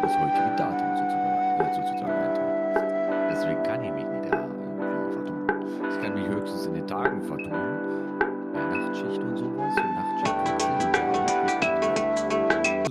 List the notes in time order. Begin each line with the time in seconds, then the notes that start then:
Already playing: D3 G3 A3 B3 D4 E4 F#4 G4 B4 G5
0.03 cross-stick, cabasa
0.24 cabasa
0.34 G3 D4 E4
0.38 B4
0.57 cabasa, claves
0.71 F#5, cabasa
0.92 cabasa
1.26 cabasa
1.40 cabasa
1.60 cross-stick
1.94 cabasa, claves
2.05 G3 D4 E4 E5
2.09 B4
2.29 cabasa
2.63 cabasa
2.76 cross-stick, cabasa
3.07 G3 D4 E4
3.11 B4
3.30 cabasa, claves
3.45 cabasa
3.65 cabasa
3.99 cabasa
4.13 cabasa
4.32 cross-stick, cabasa, claves
4.67 cabasa
4.78 G3 D4 E4, cabasa
4.82 B4
5.01 cabasa
5.35 cabasa
5.49 cross-stick, cabasa
5.70 cabasa
5.80 G3 D4 E4 B4
6.03 cabasa, claves
6.17 cabasa
6.37 cabasa
6.72 cabasa
6.86 cabasa
7.05 cross-stick, cabasa
7.39 cabasa, claves
7.50 G3 D4 E4 B4, cabasa
7.74 cabasa
8.07 cabasa
8.21 cross-stick, cabasa
8.42 cabasa
8.53 G3 D4 E4 B4
8.75 cabasa, claves
8.89 cabasa
9.10 cabasa
9.44 cabasa
9.58 A5, cabasa
9.77 cross-stick, cabasa, claves
10.12 cabasa
10.23 E2 D3 G3 A3 B3 D4 E4 G4 G5, kick, cabasa
10.27 B4
10.46 E4, cabasa
10.60 A3 G5, open hi-hat
10.80 E2 E4, cabasa
10.94 G3 F#5, cross-stick, cabasa
11.14 E2 A3, cabasa
11.26 G3 D4 E4 B4, kick, open hi-hat
11.48 G4, cabasa
11.62 E2 E4 E5, kick, cabasa, claves
11.82 A3, cabasa
11.96 D2 A3, kick, open hi-hat
12.17 E4, cabasa
12.30 A3 E5, cabasa
12.50 E2 E4, cross-stick, cabasa
12.64 G3, open hi-hat, claves